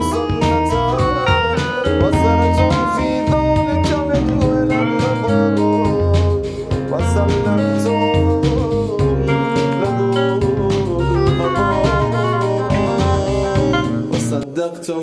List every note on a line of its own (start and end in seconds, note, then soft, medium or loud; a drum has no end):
0.00 0.11 E2 loud
0.00 0.93 E3 medium
0.00 0.93 G#3 medium
0.00 0.93 D#4 medium
0.00 0.14 E4 loud
0.00 0.93 F#4 medium
0.12 0.40 G#4 medium
0.12 closed hi-hat medium
0.30 kick medium
0.41 0.68 E2 medium
0.41 0.71 D#4 medium
0.41 snare loud
0.41 closed hi-hat medium
0.69 0.97 B1 medium
0.69 0.94 E4 medium
0.69 closed hi-hat medium
0.87 snare soft
0.93 0.99 G#4 medium
0.98 1.13 B1 medium
0.98 1.26 F#4 loud
0.98 kick medium
0.98 closed hi-hat medium
1.15 muted fretless electric bass stroke soft
1.26 1.53 E2 medium
1.26 1.57 A#4 loud
1.26 kick medium
1.26 closed hi-hat medium
1.55 1.83 B3 medium
1.55 snare loud
1.55 closed hi-hat medium
1.83 2.11 E2 medium
1.83 2.12 E3 medium
1.83 2.12 G#3 medium
1.83 2.11 C#4 medium
1.83 2.12 D#4 medium
1.83 2.12 G#4 medium
1.83 closed hi-hat medium
2.01 kick medium
2.12 2.64 F2 loud
2.12 3.21 F3 medium
2.12 3.21 A3 medium
2.12 2.54 D#4 medium
2.12 3.22 D#4 medium
2.12 3.22 F#4 medium
2.12 kick loud
2.12 closed hi-hat medium
2.42 snare soft
2.42 closed hi-hat medium
2.57 2.71 D#4 medium
2.57 kick medium
2.70 2.84 D#2 medium
2.70 2.99 F4 medium
2.70 snare loud
2.70 closed hi-hat medium
2.98 3.13 D#2 medium
2.98 4.13 D#4 medium
2.98 open hi-hat medium
3.14 muted fretless electric bass stroke soft
3.27 3.53 C2 medium
3.27 kick medium
3.27 closed hi-hat medium
3.56 kick medium
3.56 closed hi-hat medium
3.72 3.83 F2 medium
3.84 4.11 D#2 medium
3.84 snare loud
3.84 closed hi-hat medium
4.13 4.39 C2 medium
4.13 4.40 F3 medium
4.13 4.40 A3 medium
4.13 4.40 D#4 medium
4.13 4.41 F#4 medium
4.13 snare medium
4.29 floor tom medium
4.41 4.67 A#1 medium
4.41 5.50 C#3 medium
4.41 5.50 G#3 medium
4.41 5.50 C4 medium
4.41 5.50 D#4 medium
4.41 kick loud
4.41 closed hi-hat medium
4.70 4.84 A#2 medium
4.70 5.24 A#3 medium
4.70 closed hi-hat medium
4.99 5.24 A#2 medium
4.99 snare medium
4.99 closed hi-hat medium
5.15 closed hi-hat soft
5.27 5.91 G#2 medium
5.27 5.59 C#4 medium
5.27 closed hi-hat medium
5.57 5.86 D#4 medium
5.57 closed hi-hat medium
5.72 closed hi-hat soft
5.85 6.65 C#3 medium
5.85 6.66 G#3 medium
5.85 6.66 C4 medium
5.85 6.66 F4 medium
5.85 kick medium
5.85 closed hi-hat medium
6.00 6.43 F2 medium
6.14 snare medium
6.14 closed hi-hat medium
6.30 closed hi-hat soft
6.43 6.81 A#1 medium
6.43 snare soft
6.43 open hi-hat medium
6.59 closed hi-hat soft
6.70 7.78 C#3 medium
6.70 7.78 G#3 medium
6.70 7.78 C4 medium
6.70 7.78 F4 medium
6.70 kick loud
6.70 closed hi-hat medium
6.87 muted fretless electric bass stroke soft
6.87 closed hi-hat soft
6.99 7.29 F2 medium
6.99 7.53 A#3 medium
6.99 closed hi-hat medium
7.16 closed hi-hat soft
7.28 7.41 A#1 medium
7.28 snare loud
7.28 closed hi-hat medium
7.44 8.05 G#2 medium
7.44 closed hi-hat soft
7.57 7.89 C#4 medium
7.57 open hi-hat medium
7.73 snare soft
7.73 closed hi-hat soft
7.86 8.15 D#4 medium
7.86 closed hi-hat medium
8.01 closed hi-hat soft
8.13 8.27 F2 medium
8.13 8.94 C#3 medium
8.13 8.94 G#3 medium
8.13 8.94 C4 medium
8.13 8.94 D#4 medium
8.13 kick medium
8.13 closed hi-hat medium
8.29 muted fretless electric bass stroke soft
8.29 closed hi-hat soft
8.43 8.56 C#2 medium
8.43 snare loud
8.43 closed hi-hat medium
8.58 kick medium
8.58 snare soft
8.58 closed hi-hat soft
8.71 8.85 G#1 medium
8.71 open hi-hat medium
8.86 closed hi-hat soft
8.99 9.24 C#2 medium
8.99 10.07 C#3 medium
8.99 10.07 G#3 medium
8.99 10.07 C4 medium
8.99 10.07 F4 medium
8.99 kick loud
8.99 closed hi-hat medium
9.27 9.41 C#3 medium
9.27 9.86 A#3 medium
9.27 closed hi-hat medium
9.55 9.81 C#3 medium
9.55 snare loud
9.55 closed hi-hat medium
9.72 closed hi-hat soft
9.84 10.48 A#2 medium
9.84 10.13 C4 medium
9.84 closed hi-hat medium
10.12 10.32 C#4 medium
10.12 closed hi-hat medium
10.29 closed hi-hat soft
10.41 11.22 C#3 medium
10.41 11.22 G#3 medium
10.41 11.22 C4 medium
10.41 11.22 F4 medium
10.41 kick medium
10.41 closed hi-hat medium
10.57 10.99 G#1 medium
10.70 snare loud
10.70 closed hi-hat medium
10.85 closed hi-hat soft
10.98 11.37 C#2 medium
10.98 11.17 A#4 medium
10.98 open hi-hat medium
11.14 11.30 G4 medium
11.14 closed hi-hat soft
11.26 12.35 C#3 medium
11.26 12.34 G#3 medium
11.26 12.35 C4 medium
11.26 12.35 F4 medium
11.26 11.46 G#4 medium
11.26 kick loud
11.26 closed hi-hat medium
11.42 11.56 F#4 medium
11.42 muted fretless electric bass stroke soft
11.42 closed hi-hat soft
11.55 11.85 G#1 medium
11.55 11.73 F4 medium
11.55 closed hi-hat medium
11.71 11.87 D#4 medium
11.71 snare soft
11.71 closed hi-hat soft
11.84 11.98 C#2 medium
11.84 12.02 F4 medium
11.84 snare loud
11.84 closed hi-hat medium
11.99 12.62 A#2 medium
11.99 12.14 D#4 medium
11.99 snare soft
11.99 closed hi-hat soft
12.12 12.25 F4 medium
12.12 open hi-hat medium
12.24 12.35 F#4 medium
12.28 closed hi-hat soft
12.33 12.44 F4 medium
12.41 12.60 D#4 medium
12.41 closed hi-hat medium
12.56 12.71 C4 medium
12.56 closed hi-hat soft
12.69 12.84 G#1 medium
12.69 13.50 C#3 medium
12.69 12.89 G#3 medium
12.69 13.50 G#3 medium
12.69 13.51 C4 medium
12.69 13.51 F4 medium
12.69 kick medium
12.69 snare soft
12.69 closed hi-hat medium
12.86 13.01 A#3 medium
12.86 muted fretless electric bass stroke soft
12.86 closed hi-hat soft
12.98 13.13 F2 medium
12.98 13.17 C4 medium
12.98 snare loud
12.98 closed hi-hat medium
13.14 13.29 D#3 medium
13.14 kick medium
13.14 closed hi-hat soft
13.27 13.41 C2 medium
13.27 13.45 G#3 medium
13.27 open hi-hat medium
13.43 13.58 C4 medium
13.43 closed hi-hat soft
13.55 13.80 A#1 medium
13.55 14.43 C#3 medium
13.55 14.43 G#3 medium
13.55 14.43 C4 medium
13.55 13.72 C#4 medium
13.55 14.43 D#4 medium
13.55 kick loud
13.55 closed hi-hat medium
13.73 13.80 F4 medium
13.84 13.98 A#2 medium
13.84 closed hi-hat medium
14.12 14.38 A#2 medium
14.12 snare loud
14.12 closed hi-hat medium
14.29 closed hi-hat soft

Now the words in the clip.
سنته وصرتم في ذلك منه الرضا وسلمتم له القضاء. وصدقتم